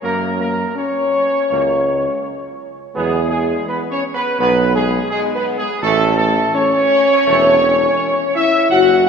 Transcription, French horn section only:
0.02 A#3
0.39 A#3
0.75 C#4
2.94 G#3
3.31 G#3
3.67 B3
3.91 C#4
4.15 B3
4.38 B3
4.74 G#3
5.11 G#3
5.35 B3
5.60 G#3
5.82 A3
6.20 A3
6.54 C#4
8.35 E4
8.71 F#4

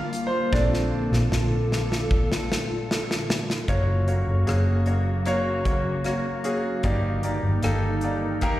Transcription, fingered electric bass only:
Already playing: A#1
0.52 A#1
1.12 A#1
1.32 A#1
3.68 F#1
4.27 F#1
4.47 F#1
6.84 G1
7.43 G1
7.62 G1

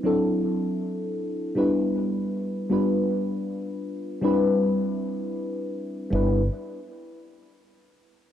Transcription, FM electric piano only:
0.03 F#3 C4 D4 E4 A4
1.55 G3 B3 D4 E4 B4
2.70 G3 B3 D4 F4 B4
4.21 G3 C4 D4 E4 B4
6.10 G3 B3 D4 E4
6.15 B4

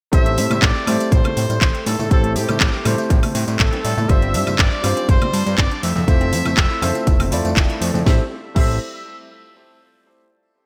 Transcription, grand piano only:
0.12 A3 C4 E4 G4 C5
0.86 A3 C4 E4 G4 C5
2.10 A3 C4 E4 G4 C5
2.84 A3 C4 E4 G4 C5
4.08 G3 C4 D4 F4 C5
4.82 G3 C4 D4 F4 C5
6.07 A3 C4 E4 F4 C5
6.82 A3 C4 E4 F4 C5
7.31 A3 C4 E4 F4 D5
8.05 A3 C4 E4 G4 C5
8.55 A3 C4 E4 G4 C5

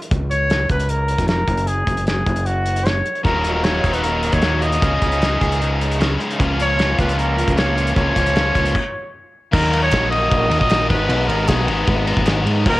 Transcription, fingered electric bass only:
0.11 C#2
0.69 C#2
1.19 F1
1.48 F#1
1.87 F#1
2.26 F#1
3.24 D#1
3.84 D#1
4.32 D#2
4.82 C#2
5.02 C#2
5.41 C#2
6.40 C#2
6.99 C#2
7.48 C#2
7.96 C#2
8.16 C#2
8.55 C#2
9.53 D#2
9.93 A#1
10.31 A#1
10.50 D#2
10.61 A#1
10.90 G#1
11.09 B1
11.28 G#1
11.48 B1
11.67 G#1
11.88 G#1
12.17 G#1
12.45 G#2
12.66 D#1

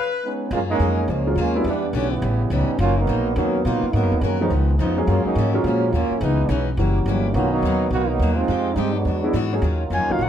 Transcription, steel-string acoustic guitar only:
0.52 F#3 A#3 F4 G#4
0.80 F#3 A#3 F4 G#4
1.09 F#3 A#3 F4 G#4
1.37 F#3 A#3 F4 G#4
1.66 E3 B3 D4 G4
1.94 E3 B3 D4 G4
2.23 A2 G3 B3 C#4
2.51 A2 G3 B3 C#4
2.81 B2 F#3 A#3 D#4
3.09 B2 F#3 A#3 D#4
3.37 B2 F#3 A#3 D#4
3.66 B2 F#3 A#3 D#4
3.95 G#3 B3 F#4 A#4
4.23 G#3 B3 F#4 A#4
4.51 C#3 F3 B3 D#4
4.80 C#3 F3 B3 D#4
5.09 F#2 F3 A#3 C#4
5.37 F#2 F3 A#3 C#4
5.66 F#2 F3 A#3 C#4
5.94 F#2 F3 A#3 C#4
6.22 C#3 E3 B3 D#4
6.50 C#3 E3 B3 D#4
6.79 F#3 A#3 E4 G4
7.08 F#3 A#3 E4 G4
7.35 B2 F#3 A#3 D#4
7.65 B2 F#3 A#3 D#4
7.92 B2 F#3 A#3 D#4
8.22 B2 F#3 A#3 D#4
8.49 F3 G#3 D#4 G4
8.77 F3 G#3 D#4 G4
9.07 E3 G#3 D4 F#4
9.34 E3 G#3 D4 F#4
9.63 D#3 F#3 C#4 F4
9.91 D#3 F#3 C#4 F4
10.20 D#3 F#3 C#4 F4

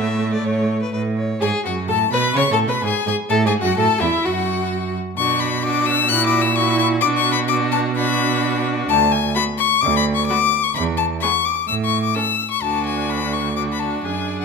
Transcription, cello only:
Already playing: A2
0.44 A2
0.93 A2
1.42 G#2
1.65 F#2
1.88 A2
2.12 B2
2.35 C#3
2.51 A2
2.67 B2
2.83 G#2
3.07 G#2
3.30 A2
3.46 G#2
3.62 F#2
3.77 A2
4.01 E2
4.25 F#2
5.18 B2
6.10 A#2
7.03 B2
8.89 D2
9.83 D2
10.75 E2
11.68 A2
12.62 D2
14.04 F#2

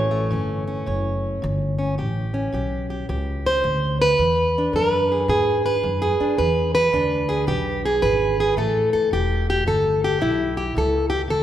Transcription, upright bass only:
Already playing: A1
0.33 G1
0.87 F#1
1.44 G1
2.00 A1
2.53 B1
3.09 C#2
3.64 D2
4.19 E2
4.73 F#2
5.28 G#2
5.83 F#2
6.20 muted upright bass stroke
6.39 E2
6.93 D2
7.47 B1
8.03 G#1
8.57 A1
8.94 muted upright bass stroke
9.13 E1
9.67 G1
10.21 B1
10.76 C#2
11.30 D2

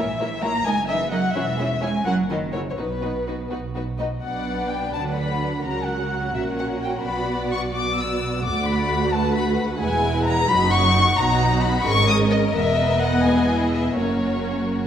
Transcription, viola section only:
0.20 A#3 E4
0.43 A#3 E4
0.66 A#3 D#4
0.89 A#3 D#4
1.12 A#3 D#4
1.35 C#4 E4
1.59 C#4 E4
1.82 C#4 E4
2.06 C#4 E4
2.30 C#4 E4
2.54 C#4 E4
2.78 B3 D#4
3.03 B3 D#4
3.27 B3 D#4
3.51 B3 D#4
3.75 B3 D#4
3.99 B3 D#4
4.23 B3 D4
4.95 F#3
5.66 F#3 F#4
6.35 C#4
7.06 B3
7.75 B3
8.44 A3 F#4
9.81 G#3 E4
10.49 F#3 D#4
11.18 F#3 D#4
11.87 G#3 C#4
12.55 B3
13.25 E4
13.96 A#3 C#4

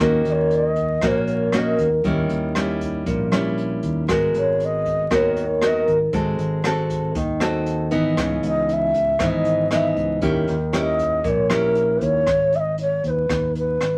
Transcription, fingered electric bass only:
0.00 D#2
0.25 D#2
1.02 A#1
1.79 D#2
2.04 D#2
2.30 D#2
3.06 A#1
3.83 D#2
4.09 G#1
4.35 G#1
5.11 D#2
5.88 G#1
6.13 G#1
6.39 G#1
7.15 D#2
7.92 G#1
8.18 C#2
8.43 C#2
9.20 G#1
9.96 C#2
10.22 D#2
10.48 D#2
11.24 A#1
12.01 D#2
12.27 G#1
13.04 D#2
13.29 D#2
13.81 G#1

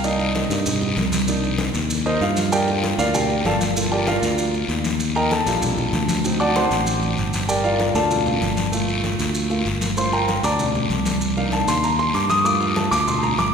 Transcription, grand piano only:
0.04 A#3 D#4 D5 D#5
0.51 A#3 D4 D#4
1.27 A#3 D4 D#4
2.06 D#4 A#4 C5 D#5
2.22 F4 F5
2.52 G4 A#4 D5 G5
2.67 A#3 F4 A4
2.99 F4 A#4 D5 F5
3.15 G4 A#4 D5 G5
3.45 A3 A#3 F4 A4 D5 F5 A5
3.76 A#3 F4 A4
3.92 G4 A#4 D5 G5
4.08 F4 A#4 D5 F5
5.16 A#4 D#5 G5 A#5
5.32 A4 A5
5.46 G3 D4 F4
6.24 F#3 C4 D#4
6.40 D5 F#5 A5 D6
6.56 C5 F#5 A5 C6
7.49 G4 A#4 D5 G5
7.64 F4 A#4 D5 F5
7.94 A3 A#3 F4 A4 D5 F5 A5
8.72 A3 A#3 F4
9.50 A3 A#3 F4
9.97 A3 A#3 F4 C5 C6
10.13 A#4 F5 G5 A#5
10.44 D5 A5 A#5 D6
11.37 A#3 D4 D#4 F5
11.53 A5
11.68 C6
11.84 A#5
11.99 C6
12.15 D6
12.30 D#6
12.41 A3 C#6
12.45 A#3 F4 D6
12.61 F5
12.76 A5
12.91 D6
13.08 C6
13.18 A5
13.23 A#5
13.39 D6

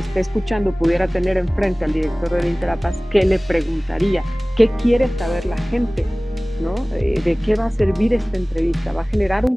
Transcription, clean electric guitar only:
0.08 G4
0.47 F4
2.05 G4
2.29 G4
2.84 D#5
4.02 C5
4.80 A#4
5.44 G#4
5.85 G4
5.99 A#4
7.48 G#4

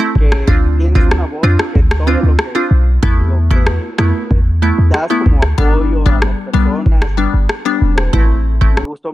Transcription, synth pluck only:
0.00 A3 C4 E4
0.47 C4 D4 F4
0.95 C4 D4 F4
1.43 C4 D4 F4
2.07 C4 D4 F4
2.55 C4 D4 F4
3.03 A3 B3 E4
3.51 A3 B3 E4
3.98 A3 B3 E4
4.62 A3 B3 E4
5.10 A3 B3 E4
5.58 G3 B3 D4
6.06 G3 B3 D4
6.53 G3 B3 D4
7.17 G3 B3 D4
7.65 G3 B3 D4
8.13 A3 C4 E4
8.61 A3 C4 E4

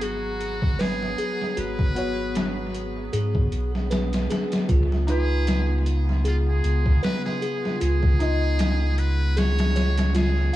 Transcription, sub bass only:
Already playing: G#1
1.57 G#1
3.13 G#2
3.52 B1
4.69 C#2
6.64 C#2
7.81 C#2

